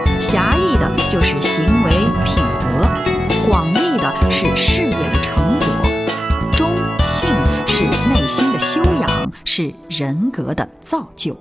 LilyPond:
<<
  \new Staff \with { instrumentName = "Clean electric guitar" } { \time 5/4 \key fis \minor \tempo 4 = 130 a'8 b'8 cis''8 b'8 cis''8 a'8 a'4 cis''4 | cis''8 r4 fis'8 a'8 cis''8 fis''8 cis''4 b'8 | a'8 b'8 cis''8 b'8 cis''8 a'8 r4 cis''4 | d''8 b'4 gis'8 b'8 d''8 fis''8 cis''4 b'8 | }
  \new Staff \with { instrumentName = "Clean electric guitar" } { \time 5/4 \key fis \minor << { fis'8 e'8 fis'2 e'8 cis'4 e'8 | <fis a e' gis'>8 e'8 fis'16 gis'4.~ gis'16 e'8 a4 e'8 | r8 cis'16 e'16 fis'16 gis'4.~ gis'16 cis'16 e'16 cis'4 e'8 | <b d' fis'>8 fis'8 fis'2 fis'8 d'4 fis'8 | } \\ { <fis, e>4. fis4 fis,4. fis,4 | fis,4. fis4 cis4. fis,4 | a,4. e4 a,4. a,4 | e4. b4 b,4. e4 | } >> }
  \new Staff \with { instrumentName = "Fingered electric bass" } { \clef bass \time 5/4 \key fis \minor fis,,16 r16 a,,8 a,,16 r16 fis,,16 a,,16 fis,,8 r4 a,,8 gis,,8 fis,,8 | fis,,8 fis,,8 e,,16 r16 e,,16 e,,16 a,,8 r4. fis,16 r16 fis,,16 r16 | a,,16 r16 e,8 e,16 r16 a,,16 e,16 a,,8 r4 r16 a,,4~ a,,16 | e,,8 e,,8 d,16 r16 d,16 d,16 gis,,8 r4. e,16 r16 gis,,16 r16 | }
  \new DrumStaff \with { instrumentName = "Drums" } \drummode { \time 5/4 <hh bd>8 hh8 <hh bd>8 <hh bd>8 <hh sn>8 <hh bd>8 <hh sn>8 <hh bd>8 \tuplet 3/2 { <bd sn>8 toml8 tomfh8 } | <hh bd>8 hh8 <hh bd>8 hh8 <hh sn>8 <hh bd>8 <hh sn>8 hh8 <hh bd>8 hh8 | <hh bd>8 hh8 <hh bd>8 <hh bd>8 <hh sn>8 <hh bd sn>8 <hh sn>8 <hh bd>8 <hh bd>8 hh8 | <hh bd>8 hh8 <hh bd>8 hh8 <hh sn>8 <hh bd>8 <hh sn>8 hh8 <hh bd>8 <hh sn>8 | }
>>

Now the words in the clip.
狭义的就是行为品德，广义的是事业的成果，忠信是内心的修养，是人格的造就。